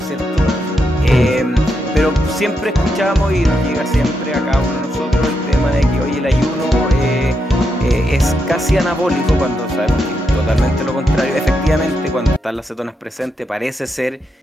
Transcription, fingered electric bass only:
0.20 muted fingered electric bass stroke soft
0.38 0.47 D#2 medium
0.78 0.94 D#2 medium
0.98 1.06 C#2 medium
1.08 1.23 D#2 medium
1.38 muted fingered electric bass stroke soft
1.57 1.65 D#3 medium
1.97 muted fingered electric bass stroke soft
2.16 2.25 D#2 medium
2.57 muted fingered electric bass stroke soft
2.76 2.84 D#2 medium
3.16 3.32 D#2 medium
3.36 3.44 A#1 medium
3.45 3.61 B1 loud
3.76 muted fingered electric bass stroke soft
3.94 4.03 B2 medium
4.35 muted fingered electric bass stroke soft
4.54 4.62 B1 medium
4.94 muted fingered electric bass stroke soft
5.13 5.22 B1 medium
5.53 5.69 B1 medium
5.73 5.81 A#1 medium
5.83 5.99 B1 loud
6.13 muted fingered electric bass stroke soft
6.32 6.40 B2 medium
6.72 muted fingered electric bass stroke soft
6.91 7.00 B1 medium
7.02 7.17 B2 loud
7.21 7.30 B1 medium
7.51 7.59 B1 medium
7.81 7.89 A#1 medium
7.91 8.07 B1 medium
8.11 8.19 C#2 medium
8.21 8.36 D#2 loud
8.51 muted fingered electric bass stroke soft
8.70 8.78 D#3 medium
9.11 muted fingered electric bass stroke soft
9.29 9.38 D#2 medium
9.70 muted fingered electric bass stroke soft
9.89 9.97 D#2 medium
10.29 10.44 D#2 medium
10.49 10.57 C#2 medium
10.59 10.74 D#2 loud
10.89 muted fingered electric bass stroke medium
11.07 11.16 D#3 medium
11.48 muted fingered electric bass stroke soft
11.67 11.75 D#2 medium
12.08 muted fingered electric bass stroke soft
12.26 12.35 D#2 medium

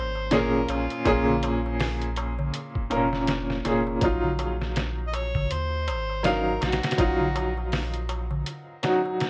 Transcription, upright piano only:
0.00 0.27 A#2 medium
0.00 0.28 A#3 medium
0.00 0.29 C#4 medium
0.00 0.29 G#4 medium
0.31 1.02 A#2 medium
0.31 1.02 A#3 medium
0.31 1.03 C#4 medium
0.31 1.03 G#4 loud
1.05 1.19 A#2 medium
1.05 1.20 A#3 medium
1.05 1.20 C#4 medium
1.05 1.20 G#4 loud
2.90 3.61 A#2 medium
2.90 3.62 A#3 medium
2.90 3.62 C#4 medium
2.90 3.62 A#4 medium
3.65 3.98 A#2 medium
3.65 3.99 A#3 medium
3.65 3.99 C#4 medium
3.65 3.99 G#4 medium
4.01 6.20 F#3 medium
4.01 6.21 D#4 medium
4.01 6.22 F4 medium
6.23 6.94 F#3 medium
6.23 6.95 D#4 medium
6.23 6.95 F5 loud
6.98 7.12 F#3 medium
6.98 7.12 D#4 medium
6.98 7.13 F4 loud
8.83 9.30 F#3 medium
8.83 9.30 D#4 medium
8.83 9.30 F#4 medium

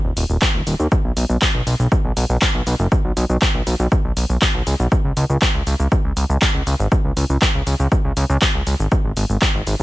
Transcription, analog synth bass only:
0.05 0.12 D#1 medium
0.17 0.25 D#1 loud
0.30 0.37 D#1 medium
0.55 0.62 D#1 medium
0.67 0.75 D#1 loud
0.80 0.87 D#2 medium
1.05 1.12 B1 medium
1.17 1.25 B1 loud
1.30 1.37 B1 medium
1.55 1.62 B1 medium
1.67 1.75 B1 medium
1.80 1.87 B1 medium
2.05 2.12 B1 medium
2.17 2.25 B1 loud
2.30 2.37 B1 medium
2.55 2.62 B1 medium
2.67 2.75 B1 loud
2.80 2.87 F#1 medium
3.05 3.12 B1 medium
3.17 3.25 B1 loud
3.30 3.37 B1 medium
3.55 3.62 B1 medium
3.67 3.75 B1 loud
3.80 3.87 B1 loud
4.05 4.12 B1 medium
4.17 4.25 B1 loud
4.30 4.37 B1 medium
4.55 4.62 B1 medium
4.67 4.75 C#2 medium
4.80 4.87 B1 medium
5.05 5.12 C#2 medium
5.17 5.25 C#2 loud
5.30 5.37 C#2 medium
5.55 5.62 C#2 medium
5.67 5.75 C#2 loud
5.80 5.87 C#2 medium
6.05 6.12 C#2 medium
6.17 6.25 C#2 loud
6.30 6.37 C#2 loud
6.55 6.62 C#2 medium
6.67 6.75 C#2 loud
6.80 6.87 G#1 medium
7.05 7.12 C#2 medium
7.17 7.25 C#2 loud
7.30 7.37 C#2 medium
7.55 7.62 C#2 medium
7.67 7.75 C#2 medium
7.80 7.87 C#2 medium
8.05 8.12 C#2 medium
8.17 8.25 C#2 loud
8.30 8.37 C#2 loud
8.55 8.62 C#2 medium
8.67 8.75 C#2 loud
8.80 8.87 G#1 medium
9.05 9.12 G#1 medium
9.17 9.25 G#1 loud
9.30 9.37 G#1 medium
9.55 9.62 G#1 medium
9.67 9.75 G#1 medium

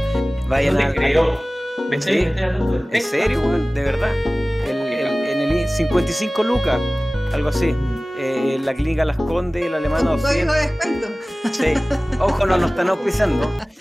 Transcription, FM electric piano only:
0.14 0.29 B3 loud
0.14 0.29 C#4 loud
0.14 0.29 F#4 medium
0.14 0.29 A#4 loud
0.79 0.86 F#4 soft
0.79 0.86 A#4 soft
0.97 1.12 B3 medium
0.97 1.11 C#4 medium
0.97 1.12 F#4 medium
0.97 1.12 A#4 loud
1.78 1.93 B3 medium
1.78 1.93 C#4 medium
1.78 1.93 F#4 medium
1.78 1.94 A#4 loud
2.60 2.75 B3 medium
2.60 2.75 C#4 medium
2.60 2.75 F#4 medium
2.60 2.76 A#4 loud
2.84 2.91 F#4 soft
2.84 2.91 A#4 soft
3.43 3.58 A#3 loud
3.43 3.58 C#4 loud
3.43 3.58 F4 medium
3.43 3.58 G#4 loud
4.09 4.15 F4 soft
4.09 4.15 G#4 soft
4.25 4.40 A#3 medium
4.25 4.40 C#4 medium
4.25 4.40 F4 loud
4.25 4.41 G#4 loud
5.08 5.23 A#3 medium
5.08 5.23 C#4 medium
5.08 5.23 F4 medium
5.08 5.23 G#4 loud
5.90 6.05 A#3 medium
5.90 6.05 C#4 medium
5.90 6.05 F4 medium
5.90 6.05 G#4 loud
6.72 6.87 B3 loud
6.72 6.87 C#4 medium
6.72 6.87 F#4 medium
6.72 6.87 A#4 loud
7.37 7.44 F#4 soft
7.37 7.44 A#4 soft
7.54 7.69 B3 loud
7.54 7.69 C#4 medium
7.54 7.70 F#4 medium
7.54 7.70 A#4 loud
8.36 8.51 A#3 medium
8.36 8.51 C#4 medium
8.36 8.52 F4 medium
8.36 8.52 G#4 medium
9.19 9.34 A#3 medium
9.19 9.34 C#4 medium
9.19 9.34 F4 medium
9.19 9.34 G#4 loud
9.43 9.50 F4 soft
9.43 9.50 G#4 soft
10.01 10.16 A#3 medium
10.01 10.16 C#4 medium
10.01 10.16 F4 medium
10.01 10.16 G#4 loud
10.67 10.73 F4 soft
10.67 10.73 G#4 soft
10.84 10.99 A#3 medium
10.84 10.99 C#4 medium
10.84 10.99 F4 medium
10.84 10.99 G#4 loud
11.65 11.80 A#3 medium
11.65 11.80 C#4 medium
11.65 11.81 F4 medium
11.65 11.81 G#4 medium
12.48 12.63 A#3 medium
12.48 12.63 C#4 medium
12.48 12.63 F4 medium
12.48 12.63 G#4 loud
13.31 13.46 B3 medium
13.31 13.46 D#4 medium
13.31 13.46 F#4 medium
13.31 13.46 A#4 loud

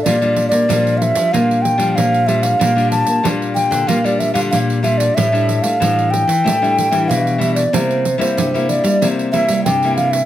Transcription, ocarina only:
0.02 0.48 D5 loud
0.49 0.99 D5 medium
0.97 1.03 F5 medium
1.02 1.33 E5 medium
1.32 1.63 F5 medium
1.62 1.97 G5 loud
1.95 2.28 F5 loud
2.27 2.44 E5 medium
2.42 2.91 F5 medium
2.91 3.27 A5 loud
3.55 3.89 G5 medium
3.87 4.07 F5 loud
4.05 4.21 D5 medium
4.19 4.33 E5 medium
4.34 4.40 F5 medium
4.51 4.58 F5 medium
4.83 4.99 E5 medium
4.98 5.16 D5 medium
5.15 5.64 E5 medium
5.62 6.12 F5 medium
6.11 7.10 G5 loud
7.08 7.40 F5 medium
7.39 7.54 E5 medium
7.55 7.75 D5 medium
7.74 8.20 C5 medium
8.21 8.71 C5 medium
8.69 9.07 D5 medium
9.32 9.63 E5 medium
9.65 9.95 G5 medium
9.96 10.13 F5 loud
10.11 10.26 E5 medium

